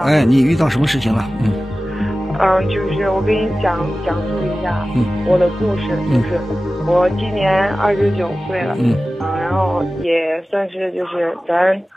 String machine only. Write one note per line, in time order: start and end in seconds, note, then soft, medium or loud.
0.00 8.60 G#3 medium
0.00 8.60 D#4 medium
0.00 8.60 G4 medium
0.00 8.60 A#4 medium
0.32 9.87 C5 medium
8.60 10.05 D4 medium
8.75 10.05 G5 medium
9.46 10.05 A#4 medium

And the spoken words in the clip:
哎，你遇到什么事情了？嗯嗯，就是我给你讲讲述一下嗯我的故事，嗯就是我今年二十九岁了，嗯。嗯，然后也算是就是咱